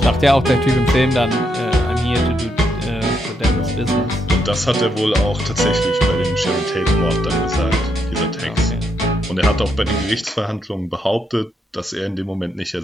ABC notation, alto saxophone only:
X:1
M:4/4
L:1/16
Q:"Swing 16ths" 1/4=70
K:E
V:1 name="Alto saxophone"
z2 G4 F4 E D G2 z2 | z8 z2 B4 =G2- | =G2 F E C2 z8 z2 |]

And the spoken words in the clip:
sagt ja auch der Typ im Film dann, äh, I'm here to do äh, the devil's Genau. business. Und das hat er wohl auch tatsächlich bei dem Sharon Tate-Mord dann gesagt, dieser Text. okay. Und er hat auch bei den Gerichtsverhandlungen behauptet, dass er in dem Moment nicht er